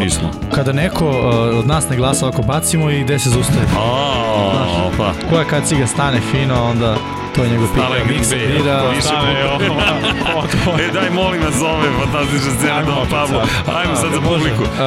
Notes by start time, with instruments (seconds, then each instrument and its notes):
Already playing: clean electric guitar D3 F#4
0.02 closed hi-hat
0.11 clean electric guitar E2 E3 G#3 D4 G#4 D5, fingered electric bass E2, kick, closed hi-hat
0.22 closed hi-hat
0.31 clean electric guitar D4, snare, closed hi-hat
0.42 fingered electric bass G#2, kick, closed hi-hat
0.51 clean electric guitar G#3 E5, snare, closed hi-hat
0.63 snare, closed hi-hat
0.71 clean electric guitar E3, open hi-hat
0.82 fingered electric bass D2, kick, closed hi-hat
0.92 fingered electric bass E2, clean electric guitar G#4 D5, closed hi-hat
1.12 clean electric guitar B2 G#4, snare, closed hi-hat
1.22 fingered electric bass B1, kick
1.32 clean electric guitar D4, snare, closed hi-hat
1.42 closed hi-hat
1.52 clean electric guitar G#4, open hi-hat
1.62 closed hi-hat
1.72 clean electric guitar E2 G#4 D5, fingered electric bass E2, kick, closed hi-hat
1.82 snare, closed hi-hat
1.91 clean electric guitar B3, closed hi-hat
2.02 fingered electric bass E2, clean electric guitar D4, kick
2.12 clean electric guitar G#3 E5, snare, closed hi-hat
2.22 closed hi-hat
2.32 fingered electric bass E2, clean electric guitar E3, closed hi-hat
2.42 fingered electric bass E2, kick, closed hi-hat
2.52 clean electric guitar G#4 D5, closed hi-hat
2.63 closed hi-hat
2.72 clean electric guitar B2 G#4, closed hi-hat
2.82 closed hi-hat
2.92 clean electric guitar D4, snare
3.11 clean electric guitar G#4, floor tom
3.31 fingered electric bass A1, clean electric guitar A2 B3 C#5, overdriven electric guitar A3 C#4 E4 A4, kick, closed hi-hat
3.42 clean electric guitar C#4
3.53 clean electric guitar B3, closed hi-hat
3.63 fingered electric bass A1, kick, closed hi-hat
3.72 clean electric guitar E3 A4 B4, overdriven electric guitar A3 C#4 E4 A4, snare, closed hi-hat
3.83 snare, closed hi-hat
3.92 clean electric guitar C#4, overdriven electric guitar C#4 E4 A4, closed hi-hat
4.04 closed hi-hat
4.12 fingered electric bass A2, overdriven electric guitar A3 C#4 E4 A4, clean electric guitar F#4 A4, kick, closed hi-hat
4.23 closed hi-hat
4.32 clean electric guitar E2 C#4 B4, overdriven electric guitar C#4 E4 A4, closed hi-hat
4.44 closed hi-hat
4.52 overdriven electric guitar A3 C#4 E4 A4, snare, closed hi-hat
4.64 closed hi-hat
4.73 fingered electric bass E2, clean electric guitar A4 D5, kick, closed hi-hat
4.83 closed hi-hat
4.93 fingered electric bass E2, clean electric guitar A2 B3 C#5, overdriven electric guitar A3 C#4 E4 A4, kick, closed hi-hat
5.03 clean electric guitar C#4, closed hi-hat
5.14 clean electric guitar B3, closed hi-hat
5.24 fingered electric bass A1, kick
5.34 clean electric guitar E3 A4 B4, overdriven electric guitar A3 C#4 E4 A4, snare, closed hi-hat
5.44 closed hi-hat
5.53 fingered electric bass A1, clean electric guitar C#4, overdriven electric guitar C#4 E4 A4, closed hi-hat
5.65 closed hi-hat
5.74 fingered electric bass A1, overdriven electric guitar A3 C#4 E4 A4, clean electric guitar F#4 A4, kick, closed hi-hat
5.85 snare, closed hi-hat
5.93 fingered electric bass A1, clean electric guitar E2 C#4 B4, overdriven electric guitar C#4 E4 A4, closed hi-hat
6.05 fingered electric bass A2, kick
6.14 overdriven electric guitar A3 C#4 E4 A4, snare, closed hi-hat
6.26 closed hi-hat
6.35 fingered electric bass G1, clean electric guitar A4 D5, kick, open hi-hat
6.45 closed hi-hat
6.54 fingered electric bass F#1, clean electric guitar F#2 B3 C#5, overdriven electric guitar F#3 C#4 F#4 A4, kick, closed hi-hat
6.76 clean electric guitar A3, closed hi-hat
6.86 fingered electric bass F#1, kick, snare, closed hi-hat
6.95 overdriven electric guitar F#3 C#4 F#4 A4, clean electric guitar F#3 E4 B4, snare, closed hi-hat
7.07 closed hi-hat
7.15 clean electric guitar B3, overdriven electric guitar C#4 F#4 A4, closed hi-hat
7.27 closed hi-hat
7.35 fingered electric bass F#2, overdriven electric guitar F#3 C#4 F#4 A4, clean electric guitar E4 A4, kick, closed hi-hat
7.48 closed hi-hat
7.56 clean electric guitar C#3 B3 B4, overdriven electric guitar C#4 F#4 A4, closed hi-hat
7.69 closed hi-hat
7.76 overdriven electric guitar F#3 C#4 F#4 A4, snare, closed hi-hat
7.88 closed hi-hat
7.98 fingered electric bass C#2, clean electric guitar E4 C#5, kick, closed hi-hat
8.09 clean electric guitar F#4, closed hi-hat
8.17 fingered electric bass C#2, clean electric guitar F#2 B3 C#5, overdriven electric guitar F#3 C#4 F#4 A4, kick, closed hi-hat
8.29 closed hi-hat
8.39 clean electric guitar A3, closed hi-hat
8.49 fingered electric bass F#1, kick
8.58 overdriven electric guitar F#3 C#4 F#4 A4, clean electric guitar F#3 E4 B4, snare, closed hi-hat
8.70 closed hi-hat
8.78 fingered electric bass F#1, clean electric guitar B3, overdriven electric guitar C#4 F#4 A4, closed hi-hat
8.90 closed hi-hat
8.98 fingered electric bass F#1, overdriven electric guitar F#3 C#4 F#4 A4, clean electric guitar E4 A4, kick, closed hi-hat
9.10 snare, closed hi-hat
9.18 fingered electric bass C#2, clean electric guitar C#3 B3 B4, overdriven electric guitar C#4 F#4 A4, closed hi-hat
9.30 kick
9.39 fingered electric bass B1, clean electric guitar F#2, overdriven electric guitar F#3 C#4 F#4 A4, snare
9.59 fingered electric bass A1, clean electric guitar G#2 C#5, floor tom
9.79 fingered electric bass A1, clean electric guitar A2 C#4 C#5, overdriven electric guitar A3 C#4 E4 A4, kick, closed hi-hat
10.00 clean electric guitar B3, closed hi-hat
10.10 fingered electric bass A1, kick, snare, closed hi-hat
10.20 clean electric guitar E3 A4 B4, overdriven electric guitar A3 C#4 E4 A4, snare, closed hi-hat
10.31 snare, closed hi-hat
10.39 overdriven electric guitar C#4 E4 A4, clean electric guitar C#4, closed hi-hat
10.51 closed hi-hat
10.60 fingered electric bass A2, overdriven electric guitar A3 C#4 E4 A4, clean electric guitar E4 A4, kick, closed hi-hat
10.71 clean electric guitar F#4, closed hi-hat
10.80 clean electric guitar E2 B3 B4, overdriven electric guitar C#4 E4 A4, closed hi-hat
10.92 clean electric guitar C#4, closed hi-hat
11.00 overdriven electric guitar A3 C#4 E4 A4, snare, closed hi-hat
11.13 closed hi-hat
11.21 fingered electric bass E2, clean electric guitar A4 D5, kick, closed hi-hat
11.32 closed hi-hat
11.41 fingered electric bass E2, clean electric guitar A2 C#4 C#5, overdriven electric guitar A3 C#4 E4 A4, kick, closed hi-hat
11.53 closed hi-hat
11.63 clean electric guitar B3, closed hi-hat
11.73 fingered electric bass A1, kick
11.82 clean electric guitar E3 A4 B4, overdriven electric guitar A3 C#4 E4 A4, snare, closed hi-hat
11.93 closed hi-hat
12.02 fingered electric bass A1, clean electric guitar B3, overdriven electric guitar C#4 E4 A4, closed hi-hat
12.13 clean electric guitar C#4, closed hi-hat
12.22 fingered electric bass A1, overdriven electric guitar A3 C#4 E4 A4, clean electric guitar F#4 A4, kick, closed hi-hat
12.35 closed hi-hat
12.42 fingered electric bass A1, clean electric guitar E2 C#4 B4, overdriven electric guitar C#4 E4 A4, closed hi-hat
12.54 fingered electric bass A2, kick
12.63 clean electric guitar A2, overdriven electric guitar A3 C#4 E4 A4, snare, closed hi-hat
12.74 closed hi-hat
12.83 fingered electric bass A1, clean electric guitar G#2 D5, kick, open hi-hat
12.94 closed hi-hat
13.02 fingered electric bass F#1, clean electric guitar F#2 B3 C#5, overdriven electric guitar F#3 C#4 F#4 A4, kick, closed hi-hat
13.24 clean electric guitar A3, closed hi-hat
13.34 fingered electric bass F#1, kick, closed hi-hat
13.43 clean electric guitar F#3 E4 B4, overdriven electric guitar F#3 C#4 F#4 A4, snare, closed hi-hat
13.54 closed hi-hat
13.64 clean electric guitar B3, overdriven electric guitar C#4 F#4 A4, closed hi-hat
13.75 closed hi-hat
13.84 fingered electric bass F#2, overdriven electric guitar F#3 C#4 F#4 A4, clean electric guitar E4 A4, kick, closed hi-hat
13.96 snare, closed hi-hat
14.04 clean electric guitar C#3 B3 B4, overdriven electric guitar C#4 F#4 A4, closed hi-hat
14.15 closed hi-hat
14.24 clean electric guitar F#2, overdriven electric guitar F#3 C#4 F#4 A4, snare, closed hi-hat
14.35 closed hi-hat
14.44 fingered electric bass C#2, clean electric guitar G#2 C#5, kick, closed hi-hat
14.55 closed hi-hat
14.64 fingered electric bass A1, clean electric guitar A2 B3 C#5, overdriven electric guitar A3 C#4 E4 A4, kick, closed hi-hat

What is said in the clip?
smisla. kada neko uh, od nas ne glasa ovako bacimo i gde se zaustavi. A, pa. Koja kaciga stane fino, onda to je njegov Green Miksa bira. više Stane, puta. ova, ova tvoja. E daj molim vas, ovo je fantastična scena Ajmo Don opet Pablo. sad. Ajmo sad za može. publiku.